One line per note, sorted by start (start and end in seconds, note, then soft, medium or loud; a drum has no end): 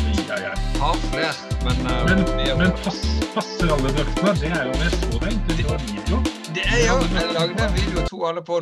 0.00 0.16 D2 medium
0.00 5.08 G3 medium
0.00 5.08 C4 medium
0.00 5.08 E4 medium
0.00 2.05 G4 medium
0.18 snare loud
0.18 closed hi-hat medium
0.18 shaker medium
0.28 closed hi-hat soft
0.37 closed hi-hat medium
0.37 shaker medium
0.56 1.11 D1 loud
0.56 closed hi-hat medium
0.56 open hi-hat medium
0.75 snare medium
0.75 closed hi-hat medium
0.75 shaker medium
0.93 snare loud
0.93 closed hi-hat medium
0.93 shaker medium
1.04 snare medium
1.12 1.24 E4 medium
1.12 1.24 G4 medium
1.12 1.24 C5 medium
1.12 1.24 E5 loud
1.12 snare soft
1.12 closed hi-hat medium
1.12 shaker medium
1.23 snare soft
1.23 snare medium
1.32 closed hi-hat medium
1.32 shaker medium
1.51 kick loud
1.51 closed hi-hat medium
1.51 shaker medium
1.61 1.87 A1 medium
1.61 closed hi-hat soft
1.70 kick loud
1.70 snare loud
1.70 closed hi-hat medium
1.70 shaker medium
1.80 snare soft
1.89 2.06 G1 loud
1.89 2.63 E4 loud
1.89 2.63 G4 medium
1.89 2.63 C5 medium
1.89 2.63 E5 loud
1.89 snare soft
1.89 closed hi-hat medium
1.89 shaker medium
1.99 closed hi-hat soft
2.08 2.63 D1 loud
2.08 5.08 A4 medium
2.08 kick loud
2.08 closed hi-hat medium
2.08 shaker medium
2.18 snare medium
2.27 snare medium
2.27 closed hi-hat medium
2.27 shaker medium
2.45 snare loud
2.45 closed hi-hat medium
2.45 shaker medium
2.56 kick loud
2.56 snare soft
2.65 2.72 E4 medium
2.65 2.72 G4 medium
2.65 2.72 C5 medium
2.65 2.72 E5 loud
2.65 kick loud
2.65 closed hi-hat medium
2.65 shaker medium
2.75 snare soft
2.83 closed hi-hat medium
2.83 shaker medium
2.94 snare soft
3.03 3.20 D2 loud
3.03 snare soft
3.03 closed hi-hat medium
3.03 shaker medium
3.22 snare loud
3.22 closed hi-hat medium
3.22 shaker loud
3.32 closed hi-hat soft
3.41 closed hi-hat medium
3.41 shaker medium
3.59 4.15 D1 loud
3.59 snare loud
3.59 closed hi-hat medium
3.59 open hi-hat medium
3.69 snare loud
3.69 closed hi-hat medium
3.79 snare loud
3.79 closed hi-hat medium
3.89 snare loud
3.89 closed hi-hat medium
3.97 snare loud
3.97 closed hi-hat medium
3.97 shaker medium
4.08 snare medium
4.17 4.28 E4 medium
4.17 4.28 G4 medium
4.17 4.28 C5 medium
4.17 4.28 E5 loud
4.17 snare loud
4.17 closed hi-hat medium
4.17 shaker medium
4.26 snare soft
4.26 snare loud
4.26 closed hi-hat medium
4.36 kick loud
4.36 closed hi-hat medium
4.36 shaker medium
4.45 snare medium
4.54 snare soft
4.54 closed hi-hat medium
4.54 shaker medium
4.65 4.76 E4 medium
4.65 4.76 G4 medium
4.65 4.76 C5 medium
4.65 4.76 E5 medium
4.73 4.91 A1 medium
4.73 snare soft
4.73 snare medium
4.73 closed hi-hat medium
4.73 shaker medium
4.78 snare medium
4.78 shaker medium
4.83 snare medium
4.83 shaker medium
4.88 snare loud
4.88 shaker medium
4.93 5.10 A1 medium
4.93 snare loud
4.93 closed hi-hat medium
5.03 snare loud
5.03 closed hi-hat medium
5.11 5.67 D1 loud
5.11 8.08 A3 medium
5.11 8.08 C4 medium
5.11 8.08 D4 medium
5.11 8.08 F4 medium
5.11 kick loud
5.11 closed hi-hat medium
5.11 shaker loud
5.22 snare medium
5.31 snare medium
5.31 closed hi-hat medium
5.31 shaker medium
5.50 snare loud
5.50 closed hi-hat medium
5.50 shaker medium
5.59 kick loud
5.59 snare soft
5.68 5.76 F4 medium
5.68 5.76 A4 medium
5.68 5.76 C5 medium
5.68 5.76 E5 loud
5.68 kick loud
5.68 closed hi-hat medium
5.68 shaker medium
5.78 snare soft
5.87 closed hi-hat medium
5.87 shaker loud
5.97 snare soft
6.06 6.24 D2 medium
6.06 snare soft
6.06 closed hi-hat medium
6.06 shaker medium
6.25 snare loud
6.25 closed hi-hat loud
6.25 shaker medium
6.35 closed hi-hat soft
6.44 closed hi-hat medium
6.44 shaker medium
6.63 7.19 D1 loud
6.63 closed hi-hat medium
6.63 open hi-hat medium
6.82 snare medium
6.82 closed hi-hat medium
6.82 shaker medium
7.01 snare loud
7.01 closed hi-hat medium
7.01 shaker loud
7.11 snare medium
7.20 7.32 F4 medium
7.20 7.32 A4 medium
7.20 7.32 C5 medium
7.20 7.32 E5 loud
7.20 snare medium
7.20 closed hi-hat medium
7.20 shaker medium
7.30 snare medium
7.30 snare soft
7.39 closed hi-hat medium
7.39 shaker medium
7.58 kick medium
7.58 closed hi-hat medium
7.58 shaker medium
7.68 7.95 A1 medium
7.68 closed hi-hat soft
7.77 kick loud
7.77 snare loud
7.77 closed hi-hat medium
7.77 shaker medium
7.87 snare medium
7.96 8.08 G1 loud
7.96 8.08 F4 loud
7.96 8.08 A4 medium
7.96 8.08 C5 medium
7.96 8.08 E5 loud
7.96 snare soft
7.96 closed hi-hat medium
7.96 shaker medium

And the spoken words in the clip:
Oi, oi, oi. Har flere, men uh, Men, men pass, passer alle draktene? Det er jo, Jeg så det egentlig på en video. Det er jo, Jeg lagde en video, to alle på.